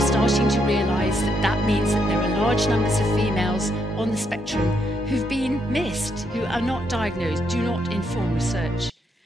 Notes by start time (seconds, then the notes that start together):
Already playing: C#2 C#3 F3 G#3 C#4 F4 G#4 C#5 F5 G#5
0.11 G#5
0.98 G#1 G#2 D#3 G#3 D#4 G#4 D#5 G#5 B5
1.86 D#6
2.45 C#6
2.72 B5
3.63 G#3
3.93 A#3
4.23 B3
4.50 G#1 G#2 D#4 B4 G#5, triangle
4.81 D#4 B4 G#5
5.09 D#4 B4 G#5
5.39 G#1 G#2 D#4 B4 G#5
5.69 D#4 B4 G#5
5.98 D#4 B4 G#5
6.27 F1 F2 F4 C5 A5
6.56 F4 C5 A5
6.85 F4 C5 A5
7.15 F1 F2 F4 C5 A5
7.46 F4 C5 A5
7.74 F4 C5 A5
8.03 A#1 A#2 D4 A#4 F5
8.34 D4 A#4 F5
8.64 D4 A#4 F5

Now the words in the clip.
starting to realize that that means that there are large numbers of females on the spectrum who've been missed, who are not diagnosed, do not inform research.